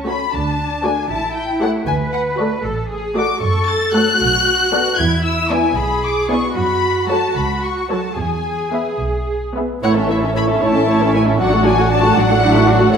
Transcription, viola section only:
0.08 A3 F#4
0.85 A3 F#4
1.62 A3 G4
2.40 A3 F#4
3.17 A3 F#4
3.95 A3 F#4
4.73 B3 F#4
5.51 B3 E4
6.30 B3 E4
7.10 F#3 F#4
7.91 F#3 F#4
8.73 B3 G#4
9.56 B3 G#4
9.83 A3 E4
9.97 C#4
10.10 A3 E4
10.23 C#4
10.36 A3 E4
10.50 C#4
10.63 A3 E4
10.75 C#4
10.88 A3 E4
11.01 C#4
11.14 A3 E4
11.28 C#4
11.40 F#3 D4
11.53 A3 F#4
11.65 F#3 D4
11.79 A3 F#4
11.92 F#3 D4
12.05 A3 F#4
12.18 F#3 D4
12.31 A3 F#4
12.44 F#3 D4
12.57 A3 F#4
12.69 F#3 D4
12.81 A3 F#4
12.94 E4

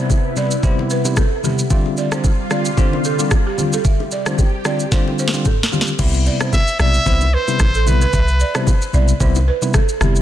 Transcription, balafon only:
0.37 D5
0.64 C5
0.91 B4
1.18 A4
1.44 G4
1.71 E5
1.98 D5
2.13 C5
2.52 D5
2.78 C5
3.05 A4
3.47 G4
3.74 A4
3.85 E5
4.12 D5
4.27 C5
4.66 D5
4.93 C5
5.19 C5
5.46 A4
5.73 G4
6.00 E5
6.27 D5
6.41 C5
6.80 D5
7.07 C5
7.34 B4
7.75 A4
8.02 B4
8.14 E5
8.41 D5
8.56 C5
8.94 D5
9.21 C5
9.48 B4
9.75 A4
10.01 G4

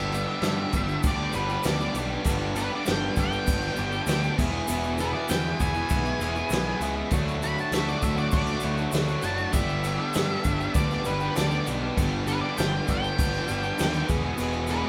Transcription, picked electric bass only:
Already playing: G1
0.42 G2
0.74 G1
1.04 D2
1.35 G1
1.66 D2
1.94 B1
2.26 G1
2.88 G1
3.17 G1
3.47 G1
3.79 G1
4.07 D2
4.39 E1
4.70 E1
5.31 E2
5.61 E1
5.91 B1
6.19 E1
6.50 B1
6.80 C#2
7.12 D2
7.72 D2
8.03 D2
8.33 D2
8.64 D2
8.93 D2
9.23 F#1
9.53 G1
10.16 G2
10.45 G1
10.75 D2
11.07 G1
11.38 D2
11.68 B1
11.98 G1
12.58 G1
12.89 G1
13.19 G1
13.50 G1
13.81 D#2
14.09 E1
14.40 E1

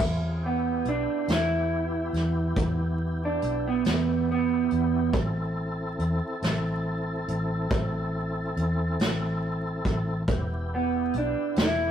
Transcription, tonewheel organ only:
0.01 C4 F4 G#4
0.44 B3 E4 G4
5.13 C4 E4 A4
10.27 B3 E4 G4

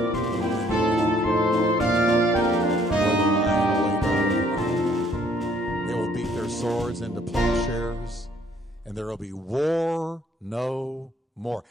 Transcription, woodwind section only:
0.14 G4
0.41 E4
0.69 F4
1.25 A4
1.81 D5
2.36 D#4
2.63 D4
2.90 A#3
3.46 D#4
4.01 G4
4.56 F4
5.12 F4
7.35 F4

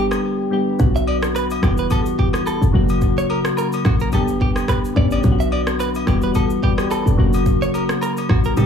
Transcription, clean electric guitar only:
0.96 E5
1.08 D5
1.36 B4
1.64 G4
1.79 B4
1.92 A4
2.19 G4
2.47 A4
3.18 C#5
3.30 A#4
3.58 A#4
3.86 F#4
4.01 A#4
4.14 A4
4.42 G4
4.69 B4
4.97 D5
5.12 D5
5.40 E5
5.53 D5
5.80 B4
6.08 G4
6.23 B4
6.36 A4
6.64 G4
6.91 A4
7.62 C#5
7.75 A#4
8.03 A#4
8.30 F#4
8.46 A#4
8.58 A4

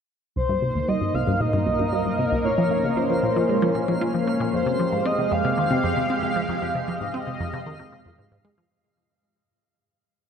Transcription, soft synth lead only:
0.37 C5
0.88 D#5
1.15 F5
1.40 D#5
2.45 C#5
2.97 C5
4.54 C5
5.06 D#5
5.32 F5
5.58 F5

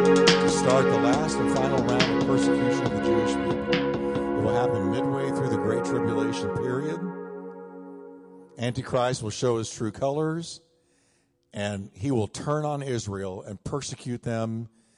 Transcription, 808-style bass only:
Already playing: F#1
0.49 F#1
1.13 C#2
1.78 C#2
2.21 C#2
2.86 C#2
3.50 C#2
3.94 C#2
4.15 C#2

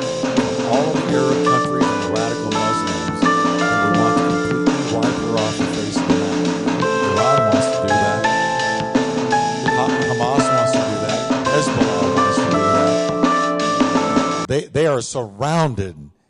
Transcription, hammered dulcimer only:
Already playing: C5
1.46 D5
1.82 B4
2.55 A4
3.25 D5
3.61 F5
6.82 C5
7.18 E5
7.90 G#5
8.24 A5
9.32 G#5
9.68 A5
10.39 E5
11.46 C5
12.17 D5
12.53 E5
13.25 D5
13.97 A4

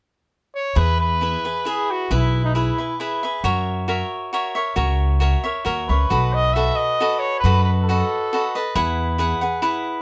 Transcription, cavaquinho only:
0.75 E4 G#4 B4 E5
1.21 E4 G#4 B4 E5
1.45 G#4 B4 E5
1.65 E4 G#4 B4 E5
2.11 E4 G#4 B4 E5
2.55 E4 G#4 B4 E5
2.78 G#4 B4 E5
3.00 E4 G#4 B4 E5
3.23 G#4 B4 E5
3.44 F#4 A#4 C#5 E5
3.88 F#4 A#4 C#5 E5
4.33 F#4 A#4 C#5 E5
4.55 A#4 C#5 E5
4.76 F#4 A#4 C#5 E5
5.20 F#4 A#4 C#5 E5
5.44 A#4 C#5 E5
5.65 F#4 A#4 C#5 E5
5.89 A#4 C#5 E5
6.10 F#4 A4 B4 D#5
6.56 F#4 A4 B4 D#5
7.00 F#4 A4 B4 D#5
7.45 F#4 A4 B4 D#5
7.89 F#4 A4 B4 D#5
8.33 F#4 A4 B4 D#5
8.55 A4 B4 D#5
8.75 E4 G#4 B4 F#5
9.18 E4 G#4 B4 F#5
9.41 G#4 B4 F#5
9.62 E4 G#4 B4 F#5

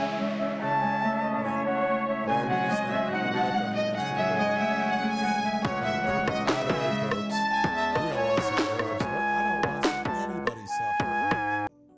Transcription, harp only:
Already playing: C#3 E3 G#3 E4
0.00 C#4
0.19 G#3
0.61 C#3
0.82 G#3
1.03 A3
1.24 C#4
1.45 E4
1.66 C#4
1.87 A3
2.29 C#3
2.50 F#3
2.71 G#3
2.92 C4
3.13 D#4
3.34 C4
3.54 G#3
3.97 C#3
4.18 F#3
4.38 G#3
4.60 A3
4.82 C#4
5.01 A3
5.22 G#3
5.65 C#3
5.86 E3
6.07 G#3
6.28 C#4
6.48 E4
6.70 C#4
6.91 G#3

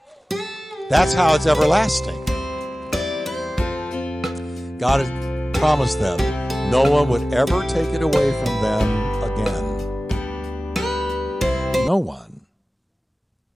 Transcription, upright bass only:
0.97 C2
2.28 D2
2.93 E2
3.58 F2
4.89 C2
6.19 C2
7.50 B1
8.16 A1
8.81 G1
10.11 D2
11.42 C2

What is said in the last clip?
That's how it's everlasting. God has promised them no one would ever take it away from them again. No one.